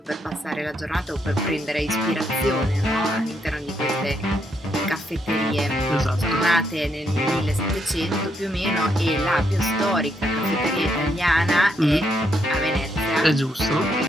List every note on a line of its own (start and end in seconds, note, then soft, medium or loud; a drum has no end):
0.10 snare medium
0.31 high tom medium
0.52 mid tom medium
0.74 floor tom loud
0.95 kick loud
0.95 open hi-hat medium
0.95 tambourine soft
1.07 tambourine medium
1.16 kick medium
1.16 open hi-hat medium
1.16 tambourine soft
1.26 1.36 G2 medium
1.26 tambourine soft
1.37 1.47 G2 medium
1.37 1.47 G3 loud
1.37 snare loud
1.37 open hi-hat medium
1.37 tambourine medium
1.48 muted distorted electric guitar stroke medium
1.58 open hi-hat medium
1.58 tambourine medium
1.69 tambourine soft
1.78 kick medium
1.78 open hi-hat medium
1.78 tambourine soft
1.89 2.09 A2 medium
1.89 2.10 A3 loud
1.89 tambourine soft
2.00 open hi-hat medium
2.00 tambourine medium
2.10 2.27 G2 medium
2.20 snare loud
2.20 open hi-hat medium
2.20 tambourine medium
2.29 2.61 C3 medium
2.29 2.62 C4 medium
2.29 tambourine soft
2.41 kick medium
2.41 open hi-hat medium
2.41 tambourine medium
2.62 2.80 G2 medium
2.62 kick loud
2.62 open hi-hat loud
2.62 tambourine soft
2.75 tambourine medium
2.83 3.15 A2 medium
2.83 3.15 A3 loud
2.83 kick medium
2.83 open hi-hat medium
2.83 tambourine soft
2.96 tambourine soft
3.04 snare loud
3.04 open hi-hat medium
3.04 tambourine loud
3.26 open hi-hat medium
3.26 tambourine medium
3.36 tambourine soft
3.46 kick medium
3.46 open hi-hat medium
3.46 tambourine soft
3.58 tambourine soft
3.69 3.79 G2 medium
3.69 open hi-hat medium
3.69 tambourine medium
3.79 3.99 C3 medium
3.79 4.00 C4 loud
3.79 snare soft
3.89 snare loud
3.89 open hi-hat medium
3.89 tambourine loud
4.01 4.18 G2 medium
4.10 kick medium
4.10 open hi-hat medium
4.10 tambourine medium
4.22 4.32 G2 medium
4.22 4.32 G3 medium
4.22 tambourine soft
4.31 kick loud
4.31 open hi-hat medium
4.31 tambourine soft
4.42 tambourine medium
4.53 kick medium
4.53 open hi-hat medium
4.53 tambourine soft
4.65 4.73 G2 medium
4.65 tambourine soft
4.74 4.84 G2 medium
4.74 4.84 G3 loud
4.74 snare loud
4.74 open hi-hat medium
4.74 tambourine loud
4.85 muted distorted electric guitar stroke medium
4.95 open hi-hat medium
4.95 tambourine medium
5.08 tambourine soft
5.16 kick medium
5.16 open hi-hat medium
5.16 tambourine soft
5.28 5.47 A2 loud
5.28 5.48 A3 loud
5.28 tambourine soft
5.37 open hi-hat medium
5.48 5.65 G2 medium
5.58 snare loud
5.58 open hi-hat medium
5.58 tambourine loud
5.69 6.00 C3 medium
5.69 6.01 C4 medium
5.79 kick medium
5.79 open hi-hat medium
5.79 tambourine medium
5.90 tambourine soft
6.00 6.17 G2 medium
6.00 kick loud
6.00 open hi-hat loud
6.00 tambourine soft
6.11 tambourine medium
6.21 6.53 A2 medium
6.21 6.53 A3 medium
6.21 kick medium
6.21 open hi-hat medium
6.33 tambourine soft
6.41 snare loud
6.41 open hi-hat medium
6.41 tambourine loud
6.54 tambourine soft
6.64 open hi-hat medium
6.64 tambourine medium
6.75 tambourine soft
6.84 kick medium
6.84 open hi-hat medium
6.84 tambourine soft
7.06 7.17 G2 medium
7.06 open hi-hat medium
7.06 tambourine medium
7.16 7.37 C3 medium
7.16 7.38 C4 loud
7.16 tambourine soft
7.27 snare loud
7.27 open hi-hat medium
7.27 tambourine loud
7.38 7.54 G2 medium
7.38 tambourine soft
7.48 kick medium
7.48 open hi-hat medium
7.48 tambourine medium
7.59 7.69 G2 medium
7.59 7.69 G3 loud
7.69 kick loud
7.69 tambourine soft
7.69 crash loud
7.81 tambourine medium
7.90 kick medium
7.90 open hi-hat medium
7.90 tambourine soft
8.01 8.11 G2 medium
8.01 tambourine soft
8.12 8.22 G2 medium
8.12 8.22 G3 medium
8.12 snare loud
8.12 open hi-hat medium
8.12 tambourine loud
8.23 muted distorted electric guitar stroke medium
8.33 open hi-hat medium
8.33 tambourine medium
8.46 tambourine soft
8.54 kick medium
8.54 open hi-hat medium
8.54 tambourine soft
8.64 8.85 A2 medium
8.64 8.85 A3 loud
8.64 tambourine soft
8.75 open hi-hat medium
8.75 tambourine medium
8.85 9.02 G2 medium
8.85 snare soft
8.96 snare loud
8.96 open hi-hat medium
8.96 tambourine loud
9.07 9.37 C3 medium
9.07 9.38 C4 medium
9.17 kick medium
9.17 open hi-hat medium
9.17 tambourine medium
9.38 9.56 G2 medium
9.38 kick loud
9.38 open hi-hat medium
9.38 tambourine soft
9.51 tambourine medium
9.59 9.90 A2 medium
9.59 9.91 A3 loud
9.59 kick medium
9.59 open hi-hat medium
9.59 tambourine soft
9.73 tambourine soft
9.80 snare loud
9.80 open hi-hat medium
9.80 tambourine loud
10.02 open hi-hat medium
10.02 tambourine medium
10.15 tambourine soft
10.22 10.43 A2 loud
10.22 10.43 A3 loud
10.22 kick medium
10.22 open hi-hat medium
10.22 tambourine soft
10.35 tambourine soft
10.43 10.53 G2 loud
10.43 10.53 G3 loud
10.43 open hi-hat medium
10.43 tambourine medium
10.54 10.64 B2 loud
10.54 10.64 B3 loud
10.64 10.74 C3 medium
10.64 10.75 C4 loud
10.64 snare loud
10.64 open hi-hat medium
10.64 tambourine medium
10.75 10.85 G2 medium
10.75 10.85 G3 loud
10.75 tambourine soft
10.85 10.95 A2 loud
10.85 10.96 A3 loud
10.85 kick loud
10.85 open hi-hat medium
10.85 tambourine medium
10.96 11.06 D3 medium
10.96 11.06 D4 medium
10.96 tambourine soft
11.07 kick loud
11.07 open hi-hat medium
11.07 tambourine soft
11.18 tambourine medium
11.28 kick medium
11.28 open hi-hat medium
11.28 tambourine soft
11.37 11.47 G2 medium
11.37 tambourine soft
11.48 11.58 G2 medium
11.48 11.58 G3 loud
11.48 snare loud
11.48 open hi-hat medium
11.48 tambourine loud
11.59 muted distorted electric guitar stroke medium
11.69 open hi-hat medium
11.69 tambourine medium
11.81 tambourine soft
11.91 kick medium
11.91 open hi-hat medium
11.91 tambourine soft
12.01 12.22 A2 loud
12.01 12.22 A3 medium
12.01 tambourine soft
12.11 open hi-hat medium
12.11 tambourine medium
12.23 12.39 G2 medium
12.32 snare loud
12.32 open hi-hat medium
12.32 tambourine loud
12.43 12.74 C3 medium
12.43 12.74 C4 medium
12.43 tambourine soft
12.53 kick medium
12.53 open hi-hat medium
12.53 tambourine medium
12.64 tambourine soft
12.75 12.92 G2 medium
12.75 kick loud
12.75 open hi-hat loud
12.75 tambourine soft
12.85 tambourine medium
12.96 13.27 A2 medium
12.96 13.27 A3 loud
12.96 kick medium
12.96 open hi-hat medium
13.07 tambourine soft
13.16 snare loud
13.16 open hi-hat medium
13.16 tambourine loud
13.38 open hi-hat medium
13.38 tambourine medium
13.59 13.80 A2 medium
13.59 13.80 A3 loud
13.59 kick medium
13.59 snare medium
13.59 tambourine soft
13.70 snare medium
13.70 tambourine soft
13.81 13.91 G2 medium
13.81 13.91 G3 loud
13.81 tambourine medium
13.90 14.01 B2 loud
13.90 14.01 B3 loud
13.90 snare medium
13.90 tambourine soft
14.00 14.07 C3 medium
14.00 14.07 C4 medium
14.00 snare medium
14.00 tambourine loud